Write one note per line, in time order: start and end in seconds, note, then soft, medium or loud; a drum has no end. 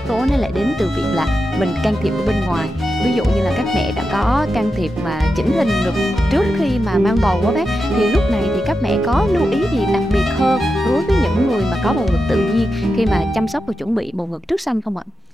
0.04 0.20 C#3 medium
0.04 0.21 F#3 medium
0.04 0.21 A3 medium
0.04 0.21 C#4 medium
0.04 0.31 A4 medium
0.04 snare soft
0.18 snare soft
0.27 0.57 C#2 loud
0.27 0.43 G#3 medium
0.27 0.42 C#5 loud
0.27 kick medium
0.43 0.49 A3 medium
0.43 0.48 C#5 medium
0.53 0.69 C#3 medium
0.53 0.70 E3 medium
0.53 0.70 G#3 medium
0.53 0.80 C4 medium
0.53 0.70 C#4 medium
0.53 0.80 D#5 loud
0.77 1.07 G#1 medium
0.77 1.29 C#4 medium
0.77 1.29 E5 loud
0.77 snare soft
0.92 snare soft
1.01 1.18 C#3 medium
1.01 1.19 E3 medium
1.01 1.19 G#3 medium
1.01 1.19 C#4 medium
1.01 snare soft
1.17 snare soft
1.27 1.57 G#1 loud
1.27 1.54 C4 medium
1.27 1.54 D#5 medium
1.27 kick medium
1.51 1.68 C3 medium
1.51 1.68 D#3 medium
1.51 1.69 G#3 medium
1.51 1.68 C4 medium
1.51 1.67 D#4 medium
1.51 1.67 F#5 medium
1.51 snare soft
1.65 1.80 C#4 medium
1.65 1.79 E5 medium
1.65 snare soft
1.76 2.06 D#2 medium
1.76 1.91 C4 medium
1.76 1.91 D#5 medium
1.76 snare soft
1.92 2.02 G#3 medium
1.92 2.02 C5 medium
1.92 snare soft
2.00 2.17 C3 medium
2.00 2.17 D#3 medium
2.00 2.17 G#3 medium
2.00 2.28 G#3 medium
2.00 2.18 C4 medium
2.00 snare soft
2.05 2.30 C5 medium
2.17 snare soft
2.26 2.55 G#1 loud
2.26 2.40 C4 medium
2.26 2.41 D#5 loud
2.26 kick medium
2.41 2.46 C4 medium
2.41 2.46 D#5 medium
2.50 2.66 C3 medium
2.50 2.66 D#3 medium
2.50 2.67 G#3 medium
2.50 2.67 C4 medium
2.50 2.64 C#4 medium
2.50 snare soft
2.55 2.65 E5 loud
2.66 snare soft
2.75 3.04 D#2 medium
2.75 3.22 D#4 medium
2.75 snare soft
2.80 3.23 F#5 loud
2.91 snare soft
2.99 3.15 C3 medium
2.99 3.15 D#3 medium
2.99 3.16 G#3 medium
2.99 3.16 C4 medium
2.99 snare soft
3.15 snare soft
3.24 3.54 F#1 medium
3.24 3.49 A3 medium
3.24 3.52 C#5 loud
3.24 kick loud
3.47 3.64 C#3 medium
3.47 3.64 F#3 medium
3.47 3.65 A3 medium
3.47 3.62 C4 medium
3.47 3.64 C#4 medium
3.47 snare soft
3.51 3.64 D#5 loud
3.62 3.93 D#4 medium
3.62 3.95 F#5 loud
3.62 snare soft
3.74 4.03 C#2 loud
3.74 snare soft
3.89 snare soft
3.95 4.13 C#3 medium
3.95 4.13 F#3 medium
3.95 4.13 A3 medium
3.95 4.14 C#4 medium
3.95 4.00 D#4 medium
3.95 4.12 E5 medium
3.95 3.99 F#5 medium
4.00 snare soft
4.10 4.24 C4 medium
4.10 4.23 D#5 medium
4.10 snare soft
4.22 4.52 G#1 loud
4.22 4.96 G#3 medium
4.22 4.96 C5 medium
4.22 kick medium
4.37 snare soft
4.46 4.62 D#3 medium
4.46 4.63 G#3 medium
4.46 4.63 C4 medium
4.46 4.63 D#4 medium
4.46 snare soft
4.61 snare soft
4.72 5.01 A#1 medium
4.72 snare soft
4.85 snare soft
4.96 5.12 F3 medium
4.96 5.12 A#3 medium
4.96 5.12 D4 medium
4.96 5.13 F4 medium
4.96 snare soft
5.10 snare soft
5.19 5.50 D#2 medium
5.19 5.34 G3 medium
5.19 5.33 A#4 loud
5.19 kick medium
5.34 5.45 G#3 medium
5.34 5.44 B4 medium
5.34 snare soft
5.45 5.61 G3 medium
5.45 5.61 A#3 medium
5.45 5.69 A#3 medium
5.45 5.61 D#4 medium
5.45 5.62 G4 medium
5.45 5.66 C#5 loud
5.45 snare soft
5.59 snare soft
5.66 5.99 A#1 loud
5.66 5.84 D#5 loud
5.66 snare soft
5.72 5.86 A#3 medium
5.82 5.95 C#4 medium
5.82 5.92 E5 medium
5.82 snare soft
5.92 6.10 G3 medium
5.92 6.11 A#3 medium
5.92 6.11 D#4 medium
5.92 6.15 D#5 loud
5.92 snare soft
5.97 6.19 B3 medium
5.97 6.11 G4 medium
6.15 6.48 D#2 loud
6.15 6.87 A#4 medium
6.15 kick loud
6.21 6.90 G3 medium
6.32 snare soft
6.43 6.59 G3 medium
6.43 6.60 A#3 medium
6.43 6.60 D#4 medium
6.43 6.60 G4 medium
6.43 snare soft
6.55 snare soft
6.67 6.97 A#1 loud
6.67 snare soft
6.82 snare soft
6.92 7.08 G3 medium
6.92 7.09 A#3 medium
6.92 7.09 D#4 medium
6.92 7.09 G4 medium
7.06 snare soft
7.17 7.46 E2 medium
7.17 7.34 A#4 medium
7.17 kick medium
7.22 7.37 E3 medium
7.33 7.44 G#3 medium
7.33 7.42 B4 medium
7.40 7.57 G#3 medium
7.40 7.57 B3 medium
7.40 7.57 E4 medium
7.40 7.58 G#4 medium
7.40 7.53 C#5 medium
7.40 snare soft
7.45 7.56 A#3 medium
7.56 snare soft
7.66 7.95 B1 medium
7.66 7.80 B3 medium
7.66 7.79 D#5 loud
7.66 snare soft
7.80 7.91 C#4 medium
7.80 7.90 E5 medium
7.80 snare soft
7.89 8.06 G#3 medium
7.89 8.06 B3 medium
7.89 8.17 B3 medium
7.89 8.06 E4 medium
7.89 8.06 G#4 medium
7.89 8.18 D#5 loud
7.89 snare soft
8.05 snare soft
8.14 8.44 C#2 loud
8.14 8.89 G#3 medium
8.14 8.90 C#5 loud
8.14 kick loud
8.29 snare soft
8.39 8.55 G#3 medium
8.39 8.56 C#4 medium
8.39 8.56 E4 medium
8.39 8.56 G#4 medium
8.39 snare soft
8.53 snare soft
8.64 8.94 G#1 medium
8.64 snare soft
8.87 9.04 G#3 medium
8.87 9.05 C#4 medium
8.87 9.05 E4 medium
8.87 9.05 G#4 medium
8.87 snare soft
9.02 snare soft
9.12 9.42 D#2 medium
9.12 9.29 G3 medium
9.12 9.27 B4 medium
9.12 kick medium
9.26 9.39 A#3 medium
9.26 9.38 C#5 medium
9.26 snare soft
9.37 9.54 G3 medium
9.37 9.54 A#3 medium
9.37 9.47 B3 medium
9.37 9.54 D#4 medium
9.37 9.54 G4 medium
9.37 9.46 D#5 medium
9.37 snare soft
9.45 9.52 C#4 medium
9.45 9.54 E5 medium
9.50 9.64 B3 medium
9.50 9.64 D#5 medium
9.50 snare soft
9.62 9.92 A#1 medium
9.62 9.76 A#3 medium
9.62 9.76 E5 loud
9.62 snare soft
9.76 10.00 D#4 medium
9.76 10.00 G5 medium
9.76 snare soft
9.86 10.03 G3 medium
9.86 10.03 A#3 medium
9.86 10.03 D#4 medium
9.86 10.03 G4 medium
9.86 snare soft
10.00 snare soft
10.11 10.41 D#2 medium
10.11 10.29 A#3 medium
10.11 10.28 D#5 loud
10.11 kick medium
10.25 10.39 C#4 medium
10.25 10.40 E5 loud
10.25 snare soft
10.36 10.52 G3 medium
10.36 10.52 A#3 medium
10.36 10.61 D#4 medium
10.36 10.53 D#4 medium
10.36 10.53 G4 medium
10.36 10.58 G5 loud
10.36 snare soft
10.49 snare soft
10.57 10.90 D#2 medium
10.57 10.64 G4 medium
10.57 10.72 G#5 loud
10.57 10.61 A#5 medium
10.62 10.74 D#4 medium
10.62 snare soft
10.72 10.98 G4 loud
10.72 10.97 A#5 loud
10.72 snare soft
10.84 11.01 G3 medium
10.84 11.01 A#3 medium
10.84 11.01 D#4 medium
10.84 11.02 G4 medium
10.84 snare soft
10.99 snare soft
11.09 11.39 E2 loud
11.09 11.27 E3 medium
11.09 11.27 A#4 loud
11.09 kick medium
11.24 11.37 G#3 medium
11.24 11.37 B4 medium
11.24 snare soft
11.33 11.50 G#3 medium
11.33 11.49 A#3 medium
11.33 11.51 B3 medium
11.33 11.51 E4 medium
11.33 11.51 G#4 medium
11.33 11.49 C#5 loud
11.48 11.60 B3 medium
11.48 11.61 D#5 medium
11.48 snare soft
11.59 11.89 A#1 loud
11.59 11.75 B3 medium
11.59 11.76 E5 loud
11.59 snare soft
11.72 11.99 B3 medium
11.72 11.98 D#5 medium
11.72 snare soft
11.83 12.00 G#3 medium
11.83 12.00 B3 medium
11.83 12.00 E4 medium
11.83 12.01 G#4 medium
11.83 snare soft
11.96 12.11 C#5 medium
11.96 snare soft
12.00 12.11 A#3 medium
12.08 12.38 D#2 loud
12.08 12.84 A#3 medium
12.08 12.83 D#5 medium
12.08 kick loud
12.32 12.49 G3 medium
12.32 12.49 A#3 medium
12.32 12.49 D#4 medium
12.32 12.50 G4 medium
12.32 snare soft
12.46 snare soft
12.57 12.87 A#1 medium
12.57 snare soft
12.71 snare soft
12.82 12.98 G3 medium
12.82 12.98 A#3 medium
12.82 12.99 D#4 medium
12.82 12.99 G4 medium
12.82 snare soft
13.06 13.30 D#2 medium
13.06 13.30 G3 medium
13.06 13.30 A#3 medium
13.06 13.30 D#4 medium
13.06 13.30 G4 medium
13.06 13.29 G5 medium
13.06 kick medium